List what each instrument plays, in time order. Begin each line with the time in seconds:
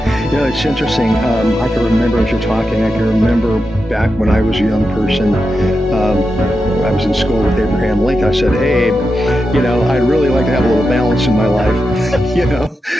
0.05 detuned saw bass A1, cello section A2, viola section A3, synth pluck A3, ambient pad A3 B3 E4 C#5, violin section E4 B4 A5, taiko
0.32 cello section A2, viola section A3 C#4, synth pluck A4
0.57 cello section A2, viola section A3 B3, synth pluck C#4, violin section F#5
0.85 cello section A2, viola section A3 C#4, synth pluck E4, grand piano A5
1.10 cello section A2, synth pluck A3, viola section A3, violin section E5, taiko
1.38 cello section A2, viola section A3 C#4, synth pluck E4
1.90 cello section A2, viola section A3 C#4, synth pluck E4
2.16 cello section A2, viola section A3, synth pluck A3, violin section C#5, taiko
2.43 cello section A2, viola section A3 C#4, synth pluck A4
2.69 cello section A2, viola section A3 B3, synth pluck C#4
2.95 cello section A2, viola section A3 C#4, synth pluck E4
3.21 cello section A2, viola section A3, synth pluck A3, taiko
3.48 cello section A2, viola section A3 C#4, synth pluck E4, taiko high
3.74 taiko low-mid
4.01 cello section A2, viola section A3 C#4, synth pluck E4, taiko low
4.26 detuned saw bass F#1, double bass section F#1, cello section F#2, viola section C#3, synth pluck F#3, ambient pad F#3 A3 F#4 C#5, trombone section F#3 A3, french horn section C#4, violin section C#5 F#5, taiko
4.54 double bass section F#1, cello section F#2, viola section A3, synth pluck F#4
4.80 double bass section F#1, cello section F#2, viola section F#3, synth pluck A3, taiko low
5.06 double bass section F#1, cello section F#2, viola section A3, synth pluck C#4, french horn section G#4
5.32 double bass section F#1, cello section F#2, viola section C#3, synth pluck F#3, french horn section F#4, grand piano E5, taiko
5.59 double bass section F#1, cello section F#2, viola section A3, synth pluck C#4
6.11 double bass section F#1, cello section F#2, viola section A3, synth pluck C#4, french horn section A4
6.38 double bass section F#1, cello section F#2, viola section C#3, synth pluck F#3, taiko
6.65 double bass section F#1, cello section F#2, viola section A3, synth pluck F#4
6.90 double bass section F#1, cello section F#2, viola section F#3, synth pluck A3, french horn section G#4
7.16 double bass section F#1, cello section F#2, viola section A3, synth pluck C#4
7.42 double bass section F#1, cello section F#2, viola section C#3, synth pluck F#3, french horn section F#4, taiko
7.68 double bass section F#1, cello section F#2, viola section A3, synth pluck C#4, grand piano G#5
7.96 french horn section F#4
8.21 double bass section F#1, cello section F#2, viola section A3, synth pluck C#4
8.47 double bass section B1, detuned saw bass B1, cello section B2, viola section D3, ambient pad F#3 B3 F#4 D5, trombone section F#3 D4, synth pluck B3, french horn section B4, violin section D5 F#5, taiko
8.74 double bass section B1, cello section B2, viola section F#3, synth pluck B4, grand piano D6
9.01 double bass section B1, cello section B2, viola section D3, synth pluck D4, french horn section A4
9.27 double bass section B1, cello section B2, viola section F#3, synth pluck F#4, grand piano F#5 F#6
9.42 french horn section G#4
9.53 double bass section B1, cello section B2, viola section D3, synth pluck B3, french horn section F#4, taiko
9.80 double bass section B1, cello section B2, viola section F#3, synth pluck F#4
10.32 double bass section B1, cello section B2, viola section F#3, french horn section E4, synth pluck F#4
10.58 double bass section B1, cello section B2, viola section D3, synth pluck B3, french horn section D4, grand piano G#5 G#6, taiko
10.86 double bass section B1, cello section B2, viola section F#3, synth pluck B4
11.11 double bass section B1, cello section B2, viola section D3, synth pluck D4
11.38 double bass section B1, cello section B2, viola section F#3, french horn section E4, synth pluck F#4, grand piano D5 D6
11.65 double bass section B1, cello section B2, viola section D3, synth pluck B3, french horn section F#4, taiko
11.91 double bass section B1, cello section B2, viola section F#3, synth pluck F#4, taiko mid
12.17 french horn section F#4, taiko low-mid
12.43 double bass section B1, cello section B2, viola section F#3, synth pluck F#4, taiko low
12.58 french horn section G#4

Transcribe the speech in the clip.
You know, it's interesting. Um, I can remember as you're talking, I can remember back when I was a young person. Um, I was in school with Abraham Lincoln. I said, Abe, you know, I'd really like to have a little balance in my life, you know.